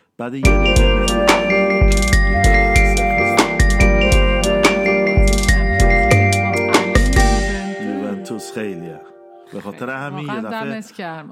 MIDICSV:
0, 0, Header, 1, 7, 480
1, 0, Start_track
1, 0, Key_signature, -2, "minor"
1, 0, Tempo, 419580
1, 515, Time_signature, 4, 2, 24, 8
1, 10934, End_track
2, 0, Start_track
2, 0, Title_t, "Synth bell"
2, 0, Program_c, 0, 98
2, 517, Note_on_c, 0, 98, 108
2, 742, Note_off_c, 0, 98, 0
2, 750, Note_on_c, 0, 101, 88
2, 1429, Note_off_c, 0, 101, 0
2, 1477, Note_on_c, 0, 98, 83
2, 1702, Note_off_c, 0, 98, 0
2, 1717, Note_on_c, 0, 96, 74
2, 1934, Note_off_c, 0, 96, 0
2, 1948, Note_on_c, 0, 96, 77
2, 2402, Note_off_c, 0, 96, 0
2, 2434, Note_on_c, 0, 94, 110
2, 2886, Note_off_c, 0, 94, 0
2, 2909, Note_on_c, 0, 96, 92
2, 3138, Note_off_c, 0, 96, 0
2, 3152, Note_on_c, 0, 98, 90
2, 3604, Note_off_c, 0, 98, 0
2, 3641, Note_on_c, 0, 96, 68
2, 4089, Note_off_c, 0, 96, 0
2, 4112, Note_on_c, 0, 94, 79
2, 4340, Note_off_c, 0, 94, 0
2, 4348, Note_on_c, 0, 98, 111
2, 4578, Note_off_c, 0, 98, 0
2, 4592, Note_on_c, 0, 101, 82
2, 5270, Note_off_c, 0, 101, 0
2, 5317, Note_on_c, 0, 98, 90
2, 5542, Note_off_c, 0, 98, 0
2, 5558, Note_on_c, 0, 96, 72
2, 5783, Note_off_c, 0, 96, 0
2, 5797, Note_on_c, 0, 96, 84
2, 6247, Note_off_c, 0, 96, 0
2, 6277, Note_on_c, 0, 94, 105
2, 6727, Note_off_c, 0, 94, 0
2, 6754, Note_on_c, 0, 96, 81
2, 6981, Note_off_c, 0, 96, 0
2, 6985, Note_on_c, 0, 98, 88
2, 7441, Note_off_c, 0, 98, 0
2, 7476, Note_on_c, 0, 96, 73
2, 7927, Note_off_c, 0, 96, 0
2, 7954, Note_on_c, 0, 94, 76
2, 8181, Note_off_c, 0, 94, 0
2, 8195, Note_on_c, 0, 94, 86
2, 8418, Note_off_c, 0, 94, 0
2, 10934, End_track
3, 0, Start_track
3, 0, Title_t, "Flute"
3, 0, Program_c, 1, 73
3, 755, Note_on_c, 1, 72, 77
3, 1206, Note_off_c, 1, 72, 0
3, 1232, Note_on_c, 1, 74, 84
3, 1910, Note_off_c, 1, 74, 0
3, 2675, Note_on_c, 1, 77, 84
3, 3352, Note_off_c, 1, 77, 0
3, 3395, Note_on_c, 1, 77, 86
3, 3846, Note_off_c, 1, 77, 0
3, 4594, Note_on_c, 1, 72, 87
3, 5046, Note_off_c, 1, 72, 0
3, 5075, Note_on_c, 1, 74, 81
3, 5752, Note_off_c, 1, 74, 0
3, 6513, Note_on_c, 1, 77, 81
3, 7668, Note_off_c, 1, 77, 0
3, 8193, Note_on_c, 1, 79, 87
3, 8417, Note_off_c, 1, 79, 0
3, 10934, End_track
4, 0, Start_track
4, 0, Title_t, "Ambient pad"
4, 0, Program_c, 2, 92
4, 514, Note_on_c, 2, 67, 81
4, 514, Note_on_c, 2, 77, 77
4, 514, Note_on_c, 2, 79, 86
4, 515, Note_on_c, 2, 74, 74
4, 8149, Note_off_c, 2, 67, 0
4, 8149, Note_off_c, 2, 74, 0
4, 8149, Note_off_c, 2, 77, 0
4, 8149, Note_off_c, 2, 79, 0
4, 8196, Note_on_c, 2, 65, 76
4, 8196, Note_on_c, 2, 70, 71
4, 8196, Note_on_c, 2, 79, 82
4, 8197, Note_on_c, 2, 74, 68
4, 8419, Note_off_c, 2, 65, 0
4, 8419, Note_off_c, 2, 70, 0
4, 8419, Note_off_c, 2, 74, 0
4, 8419, Note_off_c, 2, 79, 0
4, 10934, End_track
5, 0, Start_track
5, 0, Title_t, "Grand piano"
5, 0, Program_c, 3, 0
5, 491, Note_on_c, 3, 55, 98
5, 503, Note_on_c, 3, 58, 83
5, 515, Note_on_c, 3, 62, 91
5, 527, Note_on_c, 3, 65, 94
5, 539, Note_on_c, 3, 67, 116
5, 705, Control_c, 3, 64, 127
5, 800, Note_off_c, 3, 55, 0
5, 806, Note_off_c, 3, 58, 0
5, 813, Note_off_c, 3, 62, 0
5, 819, Note_off_c, 3, 65, 0
5, 825, Note_off_c, 3, 67, 0
5, 850, Note_on_c, 3, 55, 68
5, 863, Note_on_c, 3, 58, 73
5, 874, Note_on_c, 3, 62, 63
5, 887, Note_on_c, 3, 65, 69
5, 898, Note_on_c, 3, 70, 79
5, 1160, Note_off_c, 3, 55, 0
5, 1166, Note_off_c, 3, 58, 0
5, 1172, Note_off_c, 3, 62, 0
5, 1179, Note_off_c, 3, 65, 0
5, 1184, Note_off_c, 3, 70, 0
5, 1210, Note_on_c, 3, 55, 79
5, 1222, Note_on_c, 3, 58, 70
5, 1234, Note_on_c, 3, 62, 74
5, 1246, Note_on_c, 3, 65, 77
5, 1258, Note_on_c, 3, 67, 87
5, 1620, Note_off_c, 3, 55, 0
5, 1626, Note_off_c, 3, 58, 0
5, 1631, Note_off_c, 3, 62, 0
5, 1637, Note_off_c, 3, 65, 0
5, 1643, Note_off_c, 3, 67, 0
5, 1691, Note_on_c, 3, 55, 79
5, 1703, Note_on_c, 3, 58, 74
5, 1715, Note_on_c, 3, 62, 70
5, 1727, Note_on_c, 3, 65, 69
5, 1740, Note_on_c, 3, 67, 87
5, 2497, Note_off_c, 3, 55, 0
5, 2503, Note_off_c, 3, 58, 0
5, 2509, Note_off_c, 3, 62, 0
5, 2515, Note_off_c, 3, 65, 0
5, 2521, Note_off_c, 3, 67, 0
5, 2770, Note_on_c, 3, 55, 80
5, 2783, Note_on_c, 3, 58, 70
5, 2794, Note_on_c, 3, 62, 69
5, 2806, Note_on_c, 3, 65, 72
5, 2819, Note_on_c, 3, 69, 82
5, 3477, Note_off_c, 3, 55, 0
5, 3484, Note_off_c, 3, 58, 0
5, 3489, Note_off_c, 3, 62, 0
5, 3495, Note_off_c, 3, 65, 0
5, 3502, Note_off_c, 3, 69, 0
5, 3611, Note_on_c, 3, 55, 78
5, 3623, Note_on_c, 3, 58, 73
5, 3635, Note_on_c, 3, 62, 69
5, 3648, Note_on_c, 3, 65, 67
5, 3659, Note_on_c, 3, 67, 90
5, 4218, Note_off_c, 3, 55, 0
5, 4224, Note_off_c, 3, 58, 0
5, 4230, Note_off_c, 3, 62, 0
5, 4237, Note_off_c, 3, 65, 0
5, 4242, Note_off_c, 3, 67, 0
5, 4331, Note_on_c, 3, 55, 105
5, 4343, Note_on_c, 3, 58, 90
5, 4355, Note_on_c, 3, 62, 94
5, 4366, Note_on_c, 3, 65, 89
5, 4369, Control_c, 3, 64, 0
5, 4378, Note_on_c, 3, 67, 106
5, 4596, Control_c, 3, 64, 127
5, 4640, Note_off_c, 3, 55, 0
5, 4646, Note_off_c, 3, 58, 0
5, 4652, Note_off_c, 3, 62, 0
5, 4658, Note_off_c, 3, 65, 0
5, 4664, Note_off_c, 3, 67, 0
5, 4690, Note_on_c, 3, 55, 76
5, 4702, Note_on_c, 3, 58, 64
5, 4715, Note_on_c, 3, 62, 65
5, 4726, Note_on_c, 3, 65, 66
5, 4738, Note_on_c, 3, 67, 77
5, 5000, Note_off_c, 3, 55, 0
5, 5006, Note_off_c, 3, 58, 0
5, 5012, Note_off_c, 3, 62, 0
5, 5018, Note_off_c, 3, 65, 0
5, 5024, Note_off_c, 3, 67, 0
5, 5051, Note_on_c, 3, 55, 79
5, 5062, Note_on_c, 3, 58, 67
5, 5075, Note_on_c, 3, 62, 70
5, 5086, Note_on_c, 3, 65, 69
5, 5099, Note_on_c, 3, 67, 84
5, 5460, Note_off_c, 3, 55, 0
5, 5466, Note_off_c, 3, 58, 0
5, 5472, Note_off_c, 3, 62, 0
5, 5477, Note_off_c, 3, 65, 0
5, 5484, Note_off_c, 3, 67, 0
5, 5530, Note_on_c, 3, 55, 78
5, 5543, Note_on_c, 3, 58, 76
5, 5555, Note_on_c, 3, 62, 72
5, 5567, Note_on_c, 3, 65, 71
5, 5579, Note_on_c, 3, 67, 86
5, 6337, Note_off_c, 3, 55, 0
5, 6343, Note_off_c, 3, 58, 0
5, 6349, Note_off_c, 3, 62, 0
5, 6355, Note_off_c, 3, 65, 0
5, 6361, Note_off_c, 3, 67, 0
5, 6610, Note_on_c, 3, 55, 76
5, 6622, Note_on_c, 3, 58, 68
5, 6634, Note_on_c, 3, 62, 71
5, 6646, Note_on_c, 3, 65, 72
5, 6658, Note_on_c, 3, 67, 88
5, 7317, Note_off_c, 3, 55, 0
5, 7323, Note_off_c, 3, 58, 0
5, 7329, Note_off_c, 3, 62, 0
5, 7335, Note_off_c, 3, 65, 0
5, 7341, Note_off_c, 3, 67, 0
5, 7450, Note_on_c, 3, 55, 73
5, 7463, Note_on_c, 3, 58, 68
5, 7475, Note_on_c, 3, 62, 69
5, 7487, Note_on_c, 3, 65, 71
5, 7499, Note_on_c, 3, 70, 84
5, 8058, Note_off_c, 3, 55, 0
5, 8064, Note_off_c, 3, 58, 0
5, 8070, Note_off_c, 3, 62, 0
5, 8076, Note_off_c, 3, 65, 0
5, 8082, Note_off_c, 3, 70, 0
5, 8193, Note_on_c, 3, 58, 85
5, 8193, Note_on_c, 3, 65, 78
5, 8194, Note_on_c, 3, 62, 79
5, 8194, Note_on_c, 3, 67, 95
5, 8211, Control_c, 3, 64, 0
5, 8417, Note_off_c, 3, 58, 0
5, 8417, Note_off_c, 3, 62, 0
5, 8417, Note_off_c, 3, 65, 0
5, 8417, Note_off_c, 3, 67, 0
5, 10934, End_track
6, 0, Start_track
6, 0, Title_t, "808-style bass"
6, 0, Program_c, 4, 38
6, 515, Note_on_c, 4, 31, 110
6, 861, Note_off_c, 4, 31, 0
6, 874, Note_on_c, 4, 31, 114
6, 1835, Note_on_c, 4, 34, 96
6, 1852, Note_off_c, 4, 31, 0
6, 2063, Note_off_c, 4, 34, 0
6, 2075, Note_on_c, 4, 31, 107
6, 2314, Note_on_c, 4, 34, 100
6, 2332, Note_off_c, 4, 31, 0
6, 2428, Note_off_c, 4, 34, 0
6, 2434, Note_on_c, 4, 31, 110
6, 2675, Note_on_c, 4, 43, 101
6, 2692, Note_off_c, 4, 31, 0
6, 2789, Note_off_c, 4, 43, 0
6, 2794, Note_on_c, 4, 31, 104
6, 3140, Note_off_c, 4, 31, 0
6, 3154, Note_on_c, 4, 31, 106
6, 3635, Note_on_c, 4, 43, 101
6, 3653, Note_off_c, 4, 31, 0
6, 3874, Note_on_c, 4, 31, 100
6, 3891, Note_off_c, 4, 43, 0
6, 4102, Note_off_c, 4, 31, 0
6, 4115, Note_on_c, 4, 31, 104
6, 4345, Note_off_c, 4, 31, 0
6, 4355, Note_on_c, 4, 31, 107
6, 4595, Note_on_c, 4, 33, 102
6, 4612, Note_off_c, 4, 31, 0
6, 4709, Note_off_c, 4, 33, 0
6, 4714, Note_on_c, 4, 31, 114
6, 5556, Note_on_c, 4, 33, 105
6, 5573, Note_off_c, 4, 31, 0
6, 5897, Note_off_c, 4, 33, 0
6, 5916, Note_on_c, 4, 31, 102
6, 6261, Note_off_c, 4, 31, 0
6, 6275, Note_on_c, 4, 31, 107
6, 6516, Note_on_c, 4, 43, 97
6, 6533, Note_off_c, 4, 31, 0
6, 6629, Note_off_c, 4, 43, 0
6, 6635, Note_on_c, 4, 29, 110
6, 6875, Note_on_c, 4, 34, 106
6, 6893, Note_off_c, 4, 29, 0
6, 6989, Note_off_c, 4, 34, 0
6, 6996, Note_on_c, 4, 43, 103
6, 7917, Note_off_c, 4, 43, 0
6, 7956, Note_on_c, 4, 31, 107
6, 8186, Note_off_c, 4, 31, 0
6, 8195, Note_on_c, 4, 31, 112
6, 8641, Note_off_c, 4, 31, 0
6, 10934, End_track
7, 0, Start_track
7, 0, Title_t, "Drums"
7, 515, Note_on_c, 9, 42, 84
7, 629, Note_off_c, 9, 42, 0
7, 873, Note_on_c, 9, 42, 84
7, 987, Note_off_c, 9, 42, 0
7, 1234, Note_on_c, 9, 42, 90
7, 1349, Note_off_c, 9, 42, 0
7, 1475, Note_on_c, 9, 38, 113
7, 1475, Note_on_c, 9, 39, 91
7, 1477, Note_on_c, 9, 42, 84
7, 1589, Note_off_c, 9, 38, 0
7, 1589, Note_off_c, 9, 39, 0
7, 1591, Note_off_c, 9, 42, 0
7, 2195, Note_on_c, 9, 42, 64
7, 2255, Note_off_c, 9, 42, 0
7, 2255, Note_on_c, 9, 42, 64
7, 2315, Note_off_c, 9, 42, 0
7, 2315, Note_on_c, 9, 42, 63
7, 2376, Note_off_c, 9, 42, 0
7, 2376, Note_on_c, 9, 42, 61
7, 2435, Note_off_c, 9, 42, 0
7, 2435, Note_on_c, 9, 42, 82
7, 2550, Note_off_c, 9, 42, 0
7, 2793, Note_on_c, 9, 42, 83
7, 2907, Note_off_c, 9, 42, 0
7, 3154, Note_on_c, 9, 42, 92
7, 3269, Note_off_c, 9, 42, 0
7, 3397, Note_on_c, 9, 42, 83
7, 3512, Note_off_c, 9, 42, 0
7, 3874, Note_on_c, 9, 38, 115
7, 3874, Note_on_c, 9, 39, 94
7, 3874, Note_on_c, 9, 42, 93
7, 3988, Note_off_c, 9, 38, 0
7, 3988, Note_off_c, 9, 39, 0
7, 3988, Note_off_c, 9, 42, 0
7, 4116, Note_on_c, 9, 42, 84
7, 4230, Note_off_c, 9, 42, 0
7, 4236, Note_on_c, 9, 42, 56
7, 4350, Note_off_c, 9, 42, 0
7, 4356, Note_on_c, 9, 42, 56
7, 4470, Note_off_c, 9, 42, 0
7, 4713, Note_on_c, 9, 42, 81
7, 4827, Note_off_c, 9, 42, 0
7, 5075, Note_on_c, 9, 42, 93
7, 5189, Note_off_c, 9, 42, 0
7, 5315, Note_on_c, 9, 38, 113
7, 5315, Note_on_c, 9, 39, 90
7, 5318, Note_on_c, 9, 42, 87
7, 5429, Note_off_c, 9, 39, 0
7, 5430, Note_off_c, 9, 38, 0
7, 5432, Note_off_c, 9, 42, 0
7, 6035, Note_on_c, 9, 42, 62
7, 6095, Note_off_c, 9, 42, 0
7, 6095, Note_on_c, 9, 42, 63
7, 6155, Note_off_c, 9, 42, 0
7, 6155, Note_on_c, 9, 42, 63
7, 6215, Note_off_c, 9, 42, 0
7, 6215, Note_on_c, 9, 42, 62
7, 6275, Note_off_c, 9, 42, 0
7, 6275, Note_on_c, 9, 42, 85
7, 6389, Note_off_c, 9, 42, 0
7, 6632, Note_on_c, 9, 42, 83
7, 6746, Note_off_c, 9, 42, 0
7, 6994, Note_on_c, 9, 37, 99
7, 6994, Note_on_c, 9, 42, 93
7, 7108, Note_off_c, 9, 42, 0
7, 7109, Note_off_c, 9, 37, 0
7, 7237, Note_on_c, 9, 42, 88
7, 7351, Note_off_c, 9, 42, 0
7, 7714, Note_on_c, 9, 39, 92
7, 7714, Note_on_c, 9, 42, 91
7, 7715, Note_on_c, 9, 38, 112
7, 7829, Note_off_c, 9, 38, 0
7, 7829, Note_off_c, 9, 39, 0
7, 7829, Note_off_c, 9, 42, 0
7, 7955, Note_on_c, 9, 37, 101
7, 7955, Note_on_c, 9, 46, 60
7, 8069, Note_off_c, 9, 37, 0
7, 8070, Note_off_c, 9, 46, 0
7, 8075, Note_on_c, 9, 42, 41
7, 8155, Note_off_c, 9, 42, 0
7, 8155, Note_on_c, 9, 42, 53
7, 8195, Note_on_c, 9, 49, 91
7, 8235, Note_off_c, 9, 42, 0
7, 8235, Note_on_c, 9, 42, 72
7, 8309, Note_off_c, 9, 49, 0
7, 8349, Note_off_c, 9, 42, 0
7, 10934, End_track
0, 0, End_of_file